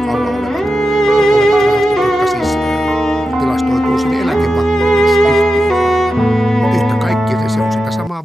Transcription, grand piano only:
0.00 0.58 D2 soft
0.00 0.13 B4 soft
0.00 1.52 F#5 soft
0.00 0.14 D6 soft
0.13 0.58 B4 soft
0.13 0.58 D6 soft
0.61 2.37 D2 soft
1.07 1.49 B4 soft
1.07 1.49 D6 soft
1.52 1.93 F#5 soft
1.52 1.93 D6 soft
1.98 2.38 B4 soft
1.98 2.38 D6 soft
2.42 4.29 D#2 soft
2.88 3.29 A4 soft
2.88 3.30 C6 soft
3.33 3.78 F#5 soft
3.33 3.79 C6 soft
3.83 4.29 A4 soft
3.83 4.29 C6 soft
4.33 6.13 E2 soft
4.80 5.21 B4 soft
4.80 5.22 B5 soft
5.25 5.67 E5 soft
5.25 5.67 B5 soft
5.70 6.12 B4 soft
5.70 6.12 B5 soft
6.17 8.06 A2 soft
6.63 7.06 C#5 soft
6.63 7.06 A5 soft
7.09 7.55 E5 soft
7.09 7.55 A5 soft
7.59 8.06 C#5 soft
7.59 8.06 A5 soft

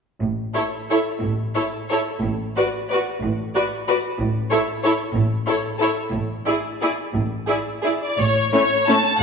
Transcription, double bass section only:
0.22 0.48 A1 soft
1.22 1.48 A1 soft
2.23 2.49 A1 soft
3.23 3.48 A1 medium
4.20 4.45 A1 medium
5.15 5.41 A1 medium
6.14 6.40 A1 soft
7.16 7.42 A1 soft
8.19 8.46 A1 soft

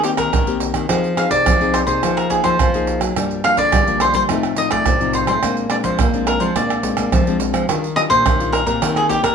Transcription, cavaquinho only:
0.04 0.09 G4 medium
0.18 0.58 A#4 medium
1.18 1.30 F5 medium
1.31 1.75 D5 medium
1.74 1.79 C5 medium
1.87 2.14 C5 medium
2.17 2.29 A#4 medium
2.30 2.45 G#4 medium
2.44 2.84 C5 medium
3.44 3.58 F5 loud
3.58 3.98 D5 medium
4.01 4.13 C5 medium
4.15 4.22 C5 medium
4.58 4.71 D#5 medium
4.72 5.11 D5 loud
5.15 5.27 C5 medium
5.28 5.55 C5 medium
5.70 5.75 D5 medium
5.84 6.24 C5 medium
6.27 6.42 A#4 medium
6.40 6.55 C5 medium
6.56 7.37 D5 medium
7.96 8.01 D#5 loud
8.10 8.54 C5 loud
8.52 8.65 A#4 medium
8.67 8.97 A#4 medium
8.97 9.09 G#4 medium
9.09 9.23 G4 medium
9.24 9.35 A#4 medium

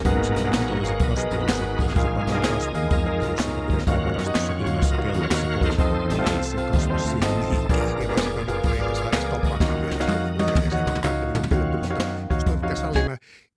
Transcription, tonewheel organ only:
0.05 0.80 A#3 medium
0.05 0.80 B3 soft
0.05 0.97 D#4 medium
0.05 0.54 F#4 medium
0.05 0.50 A#4 loud
0.54 1.01 F#4 medium
0.54 1.45 A#4 medium
0.54 1.03 C#5 loud
1.02 1.32 B3 medium
1.02 1.32 F#4 medium
1.02 1.38 D#5 medium
1.32 1.47 A#3 soft
1.32 1.47 B3 soft
1.32 1.41 F#4 medium
1.42 1.93 D#4 medium
1.42 1.93 F#4 medium
1.42 1.82 B4 loud
1.81 2.28 G#4 medium
1.81 2.29 F5 loud
1.98 2.72 G#3 soft
1.98 2.72 D#4 medium
1.98 2.72 F4 medium
2.28 3.19 G#4 medium
2.28 2.94 D#5 loud
2.92 3.20 G#3 soft
2.92 3.38 D#4 medium
2.92 3.39 F4 medium
2.92 3.37 A#4 medium
3.40 3.84 D#4 medium
3.40 3.84 F4 medium
3.40 3.84 A#4 medium
3.87 4.23 F#3 medium
3.87 4.79 C#4 medium
3.87 4.24 F4 medium
3.87 4.35 F#4 medium
3.87 4.27 A#4 loud
4.29 4.35 D#5 medium
4.35 5.13 F4 medium
4.35 4.83 F#4 medium
4.35 4.84 C#5 medium
4.84 5.22 F#4 medium
4.84 5.75 A#4 medium
4.84 5.24 D#5 medium
5.14 5.29 F#3 soft
5.14 5.29 C#4 soft
5.14 5.29 F4 medium
5.23 5.75 F#4 medium
5.23 5.63 C#5 loud
5.23 5.75 F5 medium
5.63 6.10 D#4 medium
5.63 6.10 A4 medium
5.63 6.11 C5 loud
6.11 6.38 G3 medium
6.11 6.38 A3 medium
6.11 6.75 C4 medium
6.11 6.38 D#4 medium
6.11 6.77 A4 loud
6.75 7.02 G3 soft
6.75 7.66 A3 medium
6.75 7.23 C4 medium
6.75 7.03 D#4 medium
6.75 7.24 F4 medium
7.23 7.67 C4 medium
7.23 7.67 D#4 medium
7.23 7.71 A4 medium
7.70 8.00 D4 medium
7.70 8.18 F4 medium
7.70 8.19 A#4 medium
8.01 8.28 G#3 medium
8.01 8.28 B3 medium
8.01 8.28 D4 medium
8.18 9.09 F4 medium
8.18 8.64 G#4 medium
8.18 8.62 D5 medium
8.65 9.57 G#4 medium
8.65 9.57 D5 medium
8.65 9.14 F5 medium
9.14 9.27 A#4 medium
9.45 11.00 F#4 medium
9.45 11.00 A#4 medium
9.45 11.00 D#5 medium
9.61 9.96 F#3 medium
9.61 9.96 C#4 soft
9.61 9.97 F4 medium
11.51 11.87 F#3 medium
11.51 11.87 C#4 soft
11.51 11.88 F4 medium

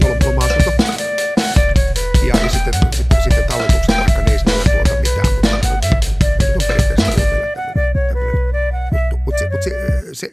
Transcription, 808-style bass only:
0.02 0.20 B1 loud
0.21 0.58 B1 loud
0.60 0.79 B1 loud
1.56 1.75 E1 loud
1.76 2.13 E1 loud
2.14 2.52 E1 loud
2.53 2.74 E1 loud
2.72 2.82 G2 loud
2.82 3.10 B1 loud
3.11 3.30 E1 loud
3.31 3.49 E1 loud
3.69 4.06 E1 loud
4.08 4.26 E1 loud
4.27 4.64 E1 loud
4.66 4.85 G1 loud
4.85 5.16 B1 loud
5.14 5.24 G2 loud
5.24 5.61 G1 loud
5.63 5.84 G1 loud
5.82 5.91 G2 loud
5.92 6.20 G1 loud
6.21 6.39 G1 loud
6.40 6.77 G1 loud
6.79 7.00 G1 loud
6.98 7.09 G2 loud
7.08 7.17 G1 loud
7.17 7.36 G1 loud
7.76 7.94 B1 loud
7.95 8.32 B1 loud
8.34 8.89 B1 loud
8.92 9.42 B1 loud
9.40 9.66 F#2 loud
9.64 9.87 B1 loud
9.89 10.02 B1 loud

